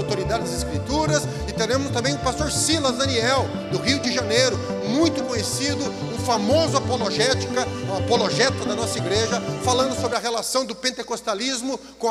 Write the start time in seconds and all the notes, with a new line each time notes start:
Already playing: D3 D4 F4 A4 A5
0.08 C3 D5
0.25 D2
0.41 F3 B4
0.58 D2
0.74 G2 A4
0.91 D2
1.07 D3
1.23 C3
1.40 D2
1.57 F3
1.73 G2
1.90 A2
2.06 D3 F5
2.23 D2
2.39 D2
2.56 A2
2.72 G2 E5
2.88 B3 D5
2.93 G4
3.05 G2
3.16 D5
3.22 B2
3.38 G2
3.54 G3
3.60 E5
3.71 D3
3.88 G2
4.04 B3 D5
4.21 G2
4.37 B2
4.48 B4
4.54 G2
4.70 G3
4.86 D3
4.92 C5
5.03 G2
5.19 B3
5.36 G2 B4
5.52 B2
5.69 G2
5.85 G3
6.02 D3
6.18 G2
6.35 B3
6.51 G2
6.68 B2 A4
6.84 G2
7.01 G3
7.17 D3
7.33 G2 B4
7.50 B3
7.66 G2
7.83 B2
7.99 G2 C5
8.16 G3
8.33 D3
8.49 G2
8.65 B3 D5
8.82 G2
8.98 B2 E5
9.15 G2
9.31 G3
9.48 D3
9.64 G2
9.81 B3
9.98 G2